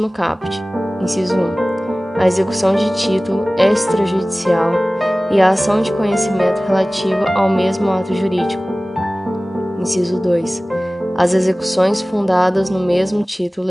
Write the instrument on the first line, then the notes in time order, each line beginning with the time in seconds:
grand piano
Already playing: D2 A3 D4 G4 A4
0.41 G2 G4
0.74 A#3 D4 A4
1.03 A#3 D4 A4
1.30 A#3 D4 A4 A#4
1.57 A#3 D4 A4 C5
1.88 A#3 D4 A4
2.15 G2 A#4
2.47 A#3 D4 A4
2.74 A#3 D4 A4 D5
3.03 A#3 D4 A4
3.32 A#3 D4 A4
3.46 A#4
3.59 A#3 D4 A4 C5
3.75 A#4
3.87 F2 A4
4.18 A3 A4
4.45 A3 A4 C5
4.60 A#4
4.73 A3 A4 C5
5.01 A3 A4 D#5
5.30 A3 A4
5.58 D2 D5
5.85 G3 A3 A4
6.12 G3 A3 A4 F5
6.39 G3 A3 A4 D#5
6.69 G3 A3 A4 D5
6.97 G3 A3 A4
7.11 D#5
7.26 G2 F5
7.55 G3 A#3 A4
7.81 G3 A#3 A4
8.10 G3 A#3 A4
8.38 G3 A#3 A4 G5
8.68 G3 A#3 A4
8.96 G2 G5 A5
9.00 A#5 A6
9.26 G3 A#3 A4
9.54 G3 A#3 A4
9.82 G3 A#3 A4
10.13 G3 A#3 A4
10.43 G3 A#3 A4
10.70 F2 C5
11.00 A3 C4 A4
11.31 A3 C4 A4
11.60 A3 C4 A4
11.90 A3 C4 A4
12.23 A3 C4 A4
12.54 D2 G4
12.89 A3 D4 G4
13.21 A3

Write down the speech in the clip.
no caput. Inciso 1. A execução de título extrajudicial e a ação de conhecimento relativa ao mesmo ato jurídico. Inciso 2. As execuções fundadas no mesmo título